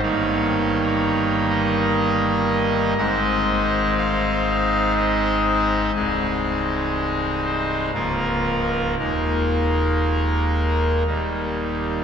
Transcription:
X:1
M:3/4
L:1/8
Q:1/4=60
K:Ab
V:1 name="Pipe organ"
d3 e3 | e2 f2 e2 | A3 c B2 | B4 z2 |]
V:2 name="Pipe organ" clef=bass
[G,,,G,,E,B,E]6 | [A,,,A,,A,CE]6 | [C,,,C,,A,CE]4 [D,,,D,,F,B,F]2 | [E,,,E,,A,B,E]4 [E,,,E,,G,B,E]2 |]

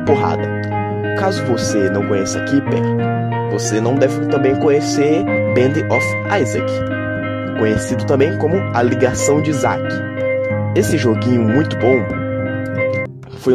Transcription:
X:1
M:4/4
L:1/8
Q:1/4=92
K:Ablyd
V:1 name="Clean electric guitar"
[A,,A] E A E C E C E | [B,,B] F B F D F D F | [A,,c] E c E C E C E | A,, E C E c C E c |
A,, E C E c C E c |]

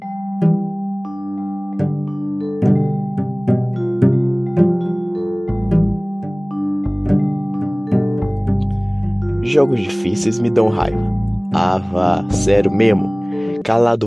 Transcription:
X:1
M:4/4
L:1/16
Q:"Swing 16ths" 1/4=88
K:Gmix
V:1 name="Vibraphone"
G,6 D2 G,2 G,2 D2 A2 | G,6 F2 G,2 G,2 F2 A2 | G,6 D2 G,2 G,2 D2 A2 | G,6 F2 G,2 G,2 F2 A2 |
G,6 D2 G,2 G,2 D2 A2 |]
V:2 name="Fingered electric bass" clef=bass
z16 | z16 | A,,,3 z4 z G,,,2 z6 | G,,,6- G,,, z8 ^G,,, |
A,,,3 z4 z G,,,2 z6 |]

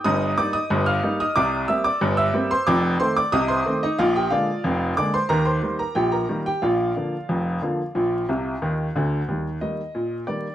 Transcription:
X:1
M:2/4
L:1/16
Q:1/4=91
K:Eb
V:1 name="Upright piano"
[ebe']2 [dd'] [ee']2 [ff']2 [ee'] | [dd']2 [=e=e'] [dd']2 [ee']2 [cc'] | [dd']2 [cc'] [dd'] [ee'] [cc']2 [Ee] | [Ff] [Gg] [Fdf]4 [dd'] [cc'] |
[Bb] [cc']2 [Bb] [Gg] [Bb]2 [Gg] | [Fdf]8- | [Fdf]6 z2 | z2 e4 d2 |]
V:2 name="Upright piano" clef=bass
[G,,,G,,]2 [G,B,E]2 [G,,,G,,]2 [G,B,E]2 | [C,,C,]2 [G,B,C]2 [G,,,G,,]2 [G,B,C]2 | [F,,,F,,]2 [E,=A,C]2 [C,,C,]2 [E,A,C]2 | [B,,,B,,]2 [D,A,B,]2 [F,,,F,,]2 [D,A,B,]2 |
[E,,E,]2 [E,G,B,]2 [B,,,B,,]2 [E,G,B,]2 | [B,,,B,,]2 [D,F,B,]2 [F,,,F,,]2 [D,F,B,]2 | [B,,,B,,]2 [C,,C,]2 [E,,E,]2 [D,,D,]2 | [E,,G,]2 [E,G,B,]2 B,,2 [E,G,B,]2 |]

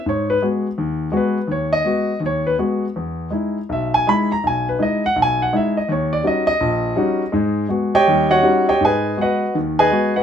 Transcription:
X:1
M:4/4
L:1/8
Q:"Swing" 1/4=164
K:G#m
V:1 name="Grand piano"
c B z4 B2 | c d3 c B z2 | z4 e g b a | g B d f g f e d |
c =d ^d d4- d | z3 [=Gcd=g]2 [Fcdf]2 [Gcdg] | [GBdg]2 [FBdf]2 z [GBdg]2 [FBdf] |]
V:2 name="Grand piano"
G,,2 [G,B,F] z D,,2 [G,B,F] z | D,,2 [G,B,F] z D,,2 [G,B,F] z | E,,2 [G,DE] z B,,,2 [G,DE] z | B,,,2 [G,DE] z B,,,2 [G,DE] z |
D,,2 [=G,CDF] z A,,,2 [G,CDF] z | [G,,G,]2 [G,B,F] z [D,,=G,]2 [G,CDF] z | G,,2 [G,B,F] z [D,,D,]2 [G,B,F] z |]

